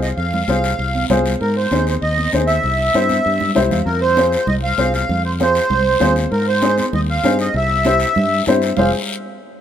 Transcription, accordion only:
0.01 D#5
0.17 F5
1.41 A#4
1.57 C5
1.87 C5
2.03 D#5
2.47 E5
3.85 A#4
4.01 C5
4.34 C5
4.48 D#5
4.64 F5
4.94 F5
5.25 C5
5.41 C5
6.32 A#4
6.47 C5
6.79 C5
6.94 D#5
7.10 F5
7.41 D#5
7.57 E5
8.77 F5

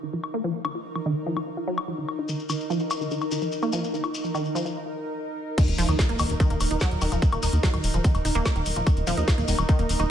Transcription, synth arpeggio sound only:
0.03 D#3
0.13 F3
0.34 A#3
0.44 F3
0.65 D#3
0.75 F4
0.96 F3
1.06 D#3
1.26 F3
1.37 F3
1.57 F4
1.67 F#3
1.88 F3
1.98 D#3
2.19 D#4
2.29 D#3
2.50 D#3
2.70 F3
2.80 F4
3.01 D#3
3.11 D#3
3.32 D#3
3.42 F3
3.63 A#3
3.73 F3
3.93 D#3
4.04 F4
4.24 F3
4.34 D#3
4.55 F3
4.65 F3
5.58 D#3
5.78 F3
5.89 D#4
6.09 A#3
6.19 D#3
6.40 D#3
6.50 A#3
6.71 D#4
6.81 F#3
7.02 D#3
7.12 F3
7.33 A#3
7.43 D#4
7.63 F#3
7.74 D#3
7.94 F3
8.04 D#3
8.25 D#4
8.35 A#3
8.56 D#3
8.76 F3
8.87 D#3
9.07 F3
9.17 D#4
9.38 A#3
9.48 D#3
9.69 D#3
9.79 A#3
10.00 D#4

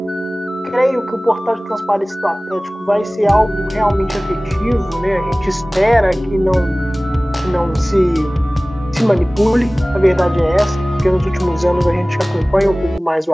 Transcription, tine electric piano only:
Already playing: F#3 C#4 F#4 A4 E5
2.87 F#3 F#4 A4 C#5
2.92 E5
3.25 E3 D4
3.30 F#4 G4
3.35 E5
6.11 E3 D4 F#4 G4
6.16 C#4
6.49 B2 F#3 C#4
6.55 D4 A4 E5
9.74 C#3 C#4
9.79 B4 D#5
9.83 F5
12.57 F#3 F#4
12.62 A4 C#5
12.67 D#5
12.74 E5

